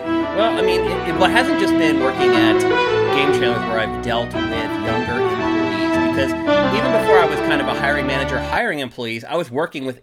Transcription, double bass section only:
X:1
M:6/8
L:1/8
Q:3/8=112
K:Em
V:1 name="Double bass section" clef=bass
E,,,3 B,,,3 | E,,,3 E,,,3 | A,,,3 A,,,3 | B,,,3 B,,,3 |
E,,, E,,, z E,,, E,,, z | E,,, E,,, z E,,, E,,, z | [K:Dmix] C,,3 ^C,,3 | D,,4- D,, z |]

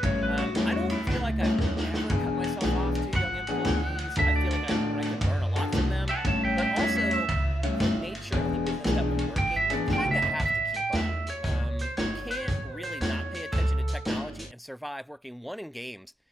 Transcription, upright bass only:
X:1
M:4/4
L:1/8
Q:"Swing" 1/4=116
K:Amix
V:1 name="Upright bass" clef=bass
A,,,2 E,,2 C,,2 ^D,,2 | E,,,2 B,,,2 ^G,,,2 D,,2 | D,,2 A,,2 F,,2 =C,,2 | A,,,2 E,,2 C,,2 G,,,2 |
E,,,2 B,,,2 ^G,,,2 G,,,2 | A,,,2 E,,2 C,,2 G,,,2 | A,,,2 E,,2 C,,2 G,,,2 |]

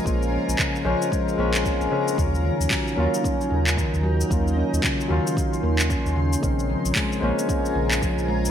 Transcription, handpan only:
X:1
M:4/4
L:1/16
Q:"Swing 16ths" 1/4=113
K:Ebdor
V:1 name="Handpan" clef=bass
B,2 D z D, z F, z A,2 B, z D z D, z | D,2 E,2 G, z B, z D2 D, z E, z G, z | B,2 D z D, z E, z G,2 B, z D z D, z | D,2 F,2 A, z B, z D2 D, z F, z A, z |]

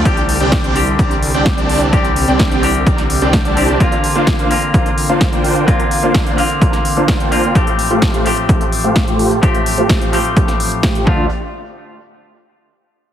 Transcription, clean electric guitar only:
X:1
M:4/4
L:1/8
Q:1/4=128
K:Bblyd
V:1 name="Clean electric guitar"
[D,G,CG]3 [D,G,CG]4- [D,G,CG] | [D,G,CG]3 [D,G,CG]4 [D,G,CG] | [D,B,CF]3 [D,B,CF]4- [D,B,CF] | [D,B,CF]3 [D,B,CF]4 [D,B,CF] |
[A,,F,A,CG]3 [A,,F,A,CG]4- [A,,F,A,CG] | [A,,F,A,CG]3 [A,,F,A,CG]4 [D,F,A,F] | z8 |]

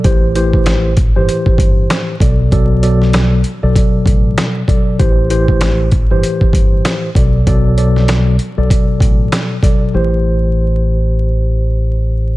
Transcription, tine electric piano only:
X:1
M:4/4
L:1/16
Q:"Swing 16ths" 1/4=97
K:Ador
V:1 name="Tine electric piano"
[A,,E,Gc]2 [A,,E,Gc]4 z [A,,E,Gc]6 z [B,,F,Ad]2 | [B,,F,Ad]2 [B,,F,Ad]4 z [B,,F,Ad]6 z [B,,F,Ad]2 | [A,,E,Gc]2 [A,,E,Gc]4 z [A,,E,Gc]6 z [B,,F,Ad]2 | [B,,F,Ad]2 [B,,F,Ad]4 z [B,,F,Ad]6 z [B,,F,Ad]2 |
[A,,E,Gc]16 |]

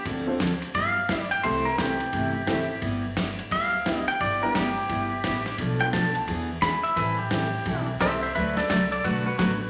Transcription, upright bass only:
X:1
M:4/4
L:1/8
Q:"Swing" 1/4=174
K:G
V:1 name="Upright bass" clef=bass
D,,4 G,,,4 | C,,4 G,,,4 | G,,,4 D,,4 | G,,,4 G,,,2 A,,,2 |
B,,,4 E,,4 | A,,,4 B,,,2 C,,2 | D,,2 C,,2 B,,,2 A,,,2 |]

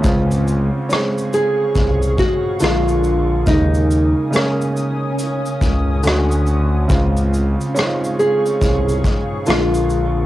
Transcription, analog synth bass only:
X:1
M:4/4
L:1/16
Q:"Swing 16ths" 1/4=70
K:Db
V:1 name="Analog synth bass" clef=bass
D,,3 z4 z C,,2 z2 B,,,4 | E,,3 z6 z D,,2 =D,,4 | D,,3 z4 z C,,2 z2 B,,,4 |]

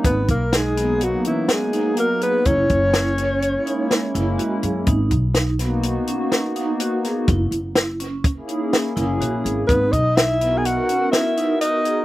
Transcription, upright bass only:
X:1
M:5/4
L:1/8
Q:1/4=125
K:G#m
V:1 name="Upright bass" clef=bass
G,,, B,,,4 z4 z | F,,, F,,,4 z2 F,,, z F,, | G,,, B,,,4 z4 z | F,,, F,,,4 z2 F,,, A,,, G,,, |
G,,, B,,,4 z4 z |]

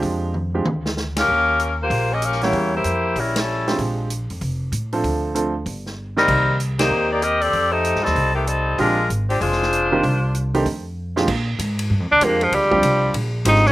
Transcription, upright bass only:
X:1
M:4/4
L:1/8
Q:"Swing" 1/4=192
K:Bbmix
V:1 name="Upright bass" clef=bass
F,,4 D,,4 | E,,4 B,,,4 | =E,,2 F,,2 B,,,4 | B,,,3 F,, F,,,2 =A,,2 |
D,,4 G,,,4 | C,,4 E,,4 | F,,2- (3F,, G,, E,, C,,4 | B,,,2 A,,,2 F,,,4 |
C,,4 F,,4 | B,,2 A,,2 (3G,, F,, D,, F,,2 | D,,2 C,,2 B,,,2 A,,,2 |]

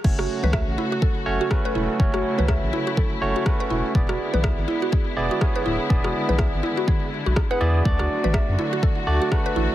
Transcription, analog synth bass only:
X:1
M:4/4
L:1/16
Q:"Swing 16ths" 1/4=123
K:A
V:1 name="Analog synth bass" clef=bass
F,,, F,,, z C,,2 A,,, z4 F,,, z3 E,,, z | F,,, F,,, z C,,2 A,,, z4 F,,, z3 E,,, z | E,,, E,,, z B,,,2 G,,, z4 E,,, z3 D,,, z | E,,, E,,, z B,,,2 G,,, z4 z B,,, z2 E,,2 |
D,, D,, z A,,,2 F,, z4 D,, z3 A,,, z |]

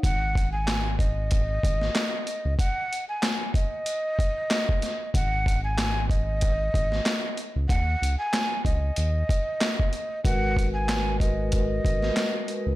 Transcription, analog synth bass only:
X:1
M:4/4
L:1/16
Q:"Swing 16ths" 1/4=94
K:G#m
V:1 name="Analog synth bass" clef=bass
G,,,8- G,,,2 G,,,2 z3 C,, | z16 | G,,,8- G,,,2 G,,,2 z3 C,, | D,,2 C,, z3 C,,2 D,,2 z6 |
G,,,8- G,,,2 G,,,2 z3 C,, |]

